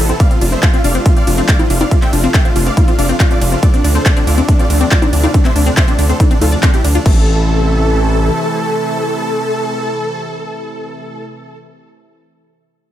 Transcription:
Already playing: analog synth pad C3 E3 B3 E4
0.00 analog synth bass A1
0.09 synth arpeggio sound C4, supersaw synth A4, closed hi-hat
0.20 analog synth pad F3 A3 D4, synth arpeggio sound A3, supersaw synth D5 F5, kick, closed hi-hat
0.31 synth arpeggio sound C4, supersaw synth F4, closed hi-hat
0.41 analog synth bass F1, synth arpeggio sound D4, supersaw synth F4, open hi-hat, ride
0.52 synth arpeggio sound C4, supersaw synth C5 E5, closed hi-hat
0.63 synth arpeggio sound A3, supersaw synth F4, kick, clap, closed hi-hat
0.73 synth arpeggio sound C4, supersaw synth F4, closed hi-hat
0.84 analog synth bass F1, synth arpeggio sound D4, supersaw synth D5 F5, open hi-hat, ride
0.95 synth arpeggio sound C4, supersaw synth F4, closed hi-hat
1.06 synth arpeggio sound A3, supersaw synth F4, kick, closed hi-hat
1.16 synth arpeggio sound C4, supersaw synth D5 F5, closed hi-hat
1.27 analog synth bass F1, synth arpeggio sound D4, supersaw synth F4, open hi-hat, ride
1.38 synth arpeggio sound C4, supersaw synth F4, closed hi-hat
1.48 synth arpeggio sound A3, supersaw synth D5 F5, kick, clap, closed hi-hat
1.59 synth arpeggio sound C4, supersaw synth F4, closed hi-hat, high conga
1.70 analog synth bass F1, synth arpeggio sound D4, supersaw synth F4, open hi-hat, ride
1.81 synth arpeggio sound C4, supersaw synth D5 F5, closed hi-hat, high conga
1.91 synth arpeggio sound A3, supersaw synth F4, kick, closed hi-hat
2.02 synth arpeggio sound C4, supersaw synth E5 G5, clap, closed hi-hat
2.13 analog synth bass F1, synth arpeggio sound D4, supersaw synth F4, open hi-hat, ride
2.23 synth arpeggio sound C4, supersaw synth F4, closed hi-hat
2.34 synth arpeggio sound A3, supersaw synth E5 G5, kick, clap, closed hi-hat
2.45 synth arpeggio sound C4, supersaw synth F4, closed hi-hat
2.55 analog synth bass F1, synth arpeggio sound D4, supersaw synth F4, open hi-hat, ride
2.66 synth arpeggio sound C4, supersaw synth D5 F5, closed hi-hat
2.77 synth arpeggio sound A3, supersaw synth F4, kick, closed hi-hat, high conga
2.88 synth arpeggio sound C4, supersaw synth F4, closed hi-hat
2.98 analog synth bass F1, synth arpeggio sound D4, supersaw synth D5 F5, open hi-hat, ride
3.09 synth arpeggio sound C4, supersaw synth F4, closed hi-hat
3.20 synth arpeggio sound A3, supersaw synth F4, kick, clap, closed hi-hat
3.31 synth arpeggio sound C4, supersaw synth F4 D5, closed hi-hat
3.41 analog synth bass F1, synth arpeggio sound D4, supersaw synth F4, open hi-hat, ride
3.52 synth arpeggio sound C4, supersaw synth F4, closed hi-hat
3.63 analog synth pad C3, synth arpeggio sound A3, supersaw synth F4 D5, kick, closed hi-hat
3.74 synth arpeggio sound C4, supersaw synth D4, closed hi-hat
3.84 analog synth bass D2, synth arpeggio sound D4, supersaw synth D4, open hi-hat, ride
3.95 synth arpeggio sound C4, supersaw synth A4 C5, closed hi-hat
4.06 synth arpeggio sound A3, supersaw synth D4, kick, clap, closed hi-hat
4.16 synth arpeggio sound C4, supersaw synth D4, closed hi-hat
4.27 analog synth bass D2, synth arpeggio sound D4, supersaw synth F4 D5, open hi-hat, ride
4.38 synth arpeggio sound C4, supersaw synth D4, closed hi-hat
4.49 synth arpeggio sound A3, supersaw synth D4, kick, closed hi-hat
4.59 synth arpeggio sound C4, supersaw synth F4 D5, closed hi-hat
4.70 analog synth bass D2, synth arpeggio sound D4, supersaw synth D4, open hi-hat, ride
4.81 synth arpeggio sound C4, supersaw synth D4, closed hi-hat
4.91 synth arpeggio sound A3, supersaw synth F4 D5, kick, clap, closed hi-hat
5.02 synth arpeggio sound C4, supersaw synth D4, closed hi-hat, high conga
5.13 analog synth bass D2, supersaw synth D4, synth arpeggio sound D4, open hi-hat, ride
5.23 synth arpeggio sound C4, supersaw synth F4 D5, closed hi-hat, high conga
5.34 synth arpeggio sound A3, supersaw synth D4, kick, closed hi-hat
5.45 synth arpeggio sound C4, supersaw synth C5 E5, clap, closed hi-hat
5.56 analog synth bass D2, synth arpeggio sound D4, supersaw synth D4, open hi-hat, ride
5.66 synth arpeggio sound C4, supersaw synth D4, closed hi-hat
5.77 synth arpeggio sound A3, supersaw synth C5 E5, kick, clap, closed hi-hat
5.88 synth arpeggio sound C4, supersaw synth D4, closed hi-hat
5.99 analog synth bass D2, supersaw synth D4, synth arpeggio sound D4, open hi-hat, ride
6.09 synth arpeggio sound C4, supersaw synth A4 C5, closed hi-hat
6.20 synth arpeggio sound A3, supersaw synth D4, kick, closed hi-hat, high conga
6.31 synth arpeggio sound C4, supersaw synth D4, closed hi-hat
6.41 analog synth bass D2, synth arpeggio sound A3, supersaw synth F4 A4, open hi-hat, ride, high conga
6.52 supersaw synth D4, synth arpeggio sound D5, closed hi-hat
6.63 synth arpeggio sound C4, supersaw synth D4, kick, clap, closed hi-hat
6.74 synth arpeggio sound C4, supersaw synth E4 G4, closed hi-hat
6.84 analog synth bass D2, synth arpeggio sound D4, supersaw synth D4, open hi-hat, ride
6.95 supersaw synth D4, synth arpeggio sound F4, closed hi-hat
7.06 analog synth bass A1, analog synth pad C3 E3 A3 E4, synth arpeggio sound A3, supersaw synth A4, kick, crash

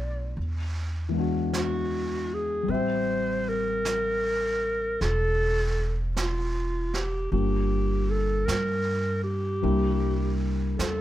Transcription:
Already playing: upright bass B1, grand piano F3 A3 B3 D4 F4, clarinet D5
0.37 upright bass E2, brush sweep
1.09 grand piano E3 G#3
1.14 grand piano B3 D4
1.20 grand piano F#4
1.53 clarinet F#4, brush sweep, snare, hi-hat pedal
2.34 clarinet G#4
2.63 grand piano G3
2.68 upright bass A1, grand piano C4 E5, clarinet C5, brush sweep
2.74 grand piano G4
3.49 clarinet A#4
3.85 brush sweep, snare, hi-hat pedal
5.01 upright bass E1, clarinet A4, brush sweep, snare
6.17 clarinet F4, brush sweep, snare, hi-hat pedal
6.94 clarinet G4, snare
7.32 upright bass G1, grand piano G3 A#3 D4 F4 G4, clarinet G4, brush sweep
8.10 clarinet A4
8.46 upright bass G2, clarinet A#4, brush sweep, snare, hi-hat pedal
9.24 clarinet G4
9.62 upright bass C2, grand piano G3 A#3 D4 E4 G4, brush sweep
10.77 upright bass E2, clarinet A4, brush sweep, snare, hi-hat pedal

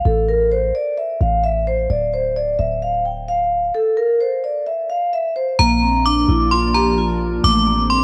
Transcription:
0.05 808-style bass A1, vibraphone A4
0.29 vibraphone A#4
0.52 vibraphone C5
0.75 vibraphone D5
0.98 vibraphone E5
1.21 808-style bass A1, vibraphone F5
1.44 vibraphone E5
1.67 vibraphone C5
1.90 808-style bass D1, vibraphone D5
2.14 vibraphone C5
2.36 vibraphone D5
2.59 808-style bass D1, vibraphone E5
2.82 vibraphone F5
3.05 vibraphone G5
3.28 vibraphone F5
3.74 vibraphone A4
3.97 vibraphone A#4
4.21 vibraphone C5
4.44 vibraphone D5
4.67 vibraphone E5
4.90 vibraphone F5
5.13 vibraphone E5
5.36 vibraphone C5
5.59 808-style bass A#1, ambient pad F3 A#3 D4, vibraphone A#3, synth bell A#5
5.82 vibraphone C4
6.05 vibraphone D4, synth bell D6
6.28 808-style bass A#1, vibraphone E4
6.51 vibraphone F4, synth bell C6
6.74 vibraphone G4, synth bell A#5
6.98 vibraphone F4
7.44 808-style bass A1, ambient pad G3 A3 C4, vibraphone A3, synth bell D6
7.67 vibraphone A#3
7.90 vibraphone C4, synth bell C6

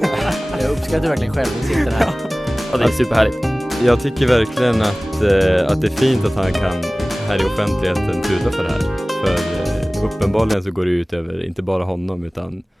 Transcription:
Already playing: fm electric piano D#3 G#3 C4 D4 G4
0.03 analog polysynth C4 G4 G#4, clean electric guitar C5, closed hi-hat, tambourine
0.21 fm bass A#1, clean electric guitar D#5, snare, closed hi-hat
0.32 snare, clap, closed hi-hat, tambourine
0.49 fm bass G#1, fm electric piano D#3 G#3 C4 G4, analog polysynth C4 G4 G#4, closed hi-hat
0.60 fm bass G#1, open hi-hat, tambourine
0.77 kick, closed hi-hat
0.88 fm bass G#1, fm electric piano D#3 G#3 C4 A#4, analog polysynth C4 G4 G#4, closed hi-hat, tambourine
1.06 closed hi-hat
1.17 fm bass G#2, kick, closed hi-hat, tambourine
1.33 analog polysynth C4 G4 G#4, kick, closed hi-hat
1.45 fm bass C2, fm electric piano D#3 G#3 C4 G4, snare, clap, closed hi-hat, tambourine
1.62 fm bass C2, analog polysynth C4 G4 G#4, closed hi-hat
1.73 fm bass C2, fm electric piano D#3 A#3 C4 G4, kick, closed hi-hat
1.90 analog polysynth D#4 A#4 C5, snare, closed hi-hat
2.01 analog polysynth D#4 A#4 C5, clean electric guitar D#5, kick, closed hi-hat, tambourine
2.19 closed hi-hat
2.30 analog polysynth D#4 A#4 C5, clean electric guitar D5, closed hi-hat, tambourine
2.47 fm bass C2, fm electric piano D#3 A#3 C4 G4, kick, snare, closed hi-hat
2.58 snare, clap, closed hi-hat, tambourine
2.75 fm bass D#2, analog polysynth D#4 A#4 C5, closed hi-hat
2.86 fm bass D#2, fm electric piano D#3 A#3 C4 D#4, clean electric guitar C5, kick, open hi-hat, tambourine
3.04 closed hi-hat
3.14 fm bass C2, analog polysynth D#4 A#4 C5, kick, closed hi-hat, tambourine
3.32 closed hi-hat
3.43 fm bass C3, fm electric piano D#3 A#3 C4 D4, clean electric guitar G4, kick, closed hi-hat, tambourine
3.60 analog polysynth D#4 A#4 C5, closed hi-hat
3.71 fm bass C2, snare, clap, closed hi-hat, tambourine
3.88 fm bass C2, fm electric piano D#3 A#3 C4 A#4, kick, closed hi-hat
4.00 closed hi-hat
4.16 fm bass D2, snare, closed hi-hat
4.28 fm bass D#2, analog polysynth D#4 G4 C#5, clean electric guitar A#4, kick, closed hi-hat, tambourine
4.45 fm electric piano D#3 A#3 C#4 G4, closed hi-hat
4.56 analog polysynth D#4 G4 C#5, clean electric guitar C#5, closed hi-hat, tambourine
4.73 fm bass F2, snare, closed hi-hat
4.84 snare, clap, closed hi-hat, tambourine
5.01 fm bass D#2, fm electric piano D#3 A#3 C#4 G4, analog polysynth D#4 G4 C#5, closed hi-hat
5.13 fm bass D#2, open hi-hat, tambourine
5.30 kick, closed hi-hat
5.41 fm bass D#2, fm electric piano D#3 A#3 C#4 G4, analog polysynth D#4 G4 C#5, closed hi-hat, tambourine
5.58 closed hi-hat
5.69 fm bass D#3, kick, closed hi-hat, tambourine
5.86 analog polysynth D#4 G4 C#5, kick, closed hi-hat
5.97 fm bass G2, fm electric piano D#3 A#3 C#4 G4, snare, clap, closed hi-hat, tambourine
6.14 fm bass G2, analog polysynth D#4 G4 C#5, closed hi-hat
6.26 kick, open hi-hat
6.43 fm bass G1, fm electric piano D#3 A#3 C#4 G4, analog polysynth D#4 G4 C#5, snare, closed hi-hat
6.54 fm bass G#1, analog polysynth G4 G#4 C5, clean electric guitar D#5, kick, closed hi-hat, tambourine
6.72 closed hi-hat
6.82 analog polysynth G4 G#4 C5, clean electric guitar D5, closed hi-hat, tambourine
7.00 fm bass A#1, fm electric piano D#3 G#3 C4 G4, kick, snare, closed hi-hat
7.11 snare, clap, closed hi-hat, tambourine
7.28 fm bass G#1, analog polysynth G4 G#4 C5, closed hi-hat
7.39 fm bass G#1, fm electric piano D#3 G#3 C4 G4, clean electric guitar C5, kick, open hi-hat, tambourine
7.56 closed hi-hat
7.67 fm bass G#1, analog polysynth G4 G#4 C5, kick, closed hi-hat, tambourine
7.85 closed hi-hat
7.95 fm bass G#2, fm electric piano D#3 G#3 C4 D#4, clean electric guitar G4, kick, closed hi-hat, tambourine
8.12 analog polysynth G4 G#4 C5, closed hi-hat
8.24 fm bass C2, clean electric guitar G#4, snare, clap, closed hi-hat, tambourine
8.41 fm bass C2, fm electric piano D#3 G#3 C4 F4, kick, closed hi-hat
8.52 clean electric guitar A#4, closed hi-hat
8.69 fm bass G1, snare, closed hi-hat
8.80 fm bass G#1, analog polysynth G4 G#4 C5, kick, closed hi-hat, tambourine
8.98 fm electric piano D#3 G#3 C4 G4, closed hi-hat
9.09 analog polysynth G4 G#4 C5, clean electric guitar C5, closed hi-hat, tambourine
9.26 fm bass A#1, clean electric guitar D#5, snare, closed hi-hat
9.37 snare, clap, closed hi-hat, tambourine
9.54 fm bass G#1, fm electric piano D#3 G#3 C4 G4, analog polysynth G4 G#4 C5, closed hi-hat
9.65 fm bass G#1, open hi-hat, tambourine
9.83 kick, closed hi-hat
9.93 fm bass G#1, fm electric piano D#3 G#3 C4 G#4, analog polysynth G4 G#4 C5, closed hi-hat, tambourine
10.11 closed hi-hat
10.22 fm bass G#2, kick, closed hi-hat, tambourine
10.39 analog polysynth G4 G#4 C5, kick, closed hi-hat
10.50 fm bass C2, clap

